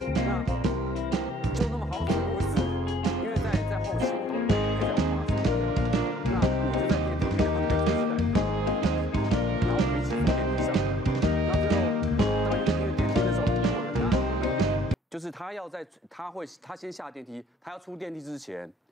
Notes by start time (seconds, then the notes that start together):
Already playing: F3 C4 A#4
0.00 G#4 C5
0.07 D2
0.15 C2 A#3 C4 F4 C5 D#5, snare, closed hi-hat
0.47 A#1 F2 C4 D5 F5, kick, closed hi-hat
0.64 C2 C3 E3 C4 E4 G4 A#4, kick, snare, closed hi-hat
0.95 E4, closed hi-hat
1.11 A#3 E4 G4 C5, snare, closed hi-hat
1.44 A#1 G2, kick, closed hi-hat
1.52 C2, snare
1.60 D2, kick, snare, closed hi-hat
1.92 E4, closed hi-hat
2.00 E2
2.08 F1 E2 A#3 C4 E4 G4 A#4 C5, snare, closed hi-hat
2.40 G1 E2, kick, closed hi-hat
2.56 F1 F2 F3 C4 F4 G#4 C5, kick, snare, closed hi-hat
2.87 G#4, closed hi-hat
3.03 C4 F4 G#4 C5, snare, closed hi-hat
3.36 F1 G2, kick, closed hi-hat
3.44 G1, snare
3.53 G#1 D#4, kick, snare, closed hi-hat
3.84 closed hi-hat
3.92 A#1
4.00 C4 F4 G#4 C5
4.32 F2 A#3
4.48 G#1 G#2 D#3 C4 D#4 G#4 C5 D#5, kick, snare, crash
4.81 C4 D#4 F4 G#4 C5 D#5, ride
4.97 D#2 C4 D#4 G#4 C5, snare, ride
5.28 G#2 C3 D#4, kick, ride
5.37 snare, ride
5.44 A#1 A#2 D3 F3 A#3 D4 F4 A#4 D5, kick, snare, ride
5.76 A#1 A#3 D4 F4 A#4 F5, kick, ride
5.85 ride
5.93 D4 F4 A#4 D5, snare, ride
6.25 C2 A#2 A#3, ride
6.33 A#1
6.40 C2 C3 D#3 C4 D#4 G4 C5 D#5, kick, snare, ride
6.44 D#3
6.73 C4 D#4 G4 C5 D#5, ride
6.89 D#2 D#4 G4 C5 D#5, snare, ride
7.21 G2 C4, kick, ride
7.31 G2, snare, ride
7.38 D#2 D#3 A#3 D#4 G4 A#4 D#5, kick, snare, ride
7.70 D#2 A#3 D#4 G4 A#4 D#5, kick, ride
7.79 ride
7.86 A#3 D#4 G4 A#4 D#5, snare, ride
8.18 F2, ride
8.26 G1
8.33 G#1 G#2 D#3 C4 D#4 G#4 C5 D#5, kick, snare, ride
8.66 C4 D#4 F4 G#4 C5 D#5, ride
8.82 D#2 D#4 G#4 C5 D#5, snare, ride
9.13 G#2 C3 D#4, kick, ride
9.23 snare
9.31 A#1 A#2 D3 F3 A#3 D4 F4 A#4 D5, kick, snare, ride
9.62 A#1 A#3 D4 F4 A#4 D5, kick, ride
9.70 ride
9.78 C2 D4 F4 A#4 D5, snare, ride
10.10 A#2 A#3, ride
10.20 D2
10.27 C2 C3 D#3 G3 C4 D#4 G4 C5 D#5, kick, snare, ride
10.58 C4 D#4 G4 C5 D5, ride
10.64 D#5
10.74 G1 D#4 G4 C5 D#5, snare, ride
11.05 G2 C3 C4, kick, ride
11.15 snare, ride
11.22 D#2 D#3 G3 A#3 D#4 G4 A#4 D#5, kick, snare, ride
11.53 D#2 A#3 D#4 G4 A#4 D#5, kick, ride
11.63 ride
11.70 F2 A#3 D#4 G4 A#4 D#5, snare, ride
12.02 D#2, ride
12.11 D2
12.19 G#1 G#2 G#3 C4 D#4 G#4 C5 D#5, kick, snare, ride
12.50 C4 D#4 F4 G#4 C5 D#5, ride
12.66 D#2 D#4 G#4 C5 D#5, snare, ride
12.98 G#2 C3 D#4, kick, ride
13.09 snare, ride
13.14 A#1 A#2 D3 A#3 D4 F4 A#4 D5, kick, snare, ride
13.47 A#1 A#3 D4 F4 A#4 F5, kick, ride
13.56 ride
13.63 D4 F4 A#4 D5, snare, ride
13.95 C2 A#2 A#3, ride
14.03 A#1
14.11 C2 C3 D#3 G3 C4 D#4 G4 C5 D#5, kick, snare, ride
14.43 C4 D#4 G4 C5 D5, ride
14.49 D#5
14.59 G1 D#4 G4 C5 D#5, snare, ride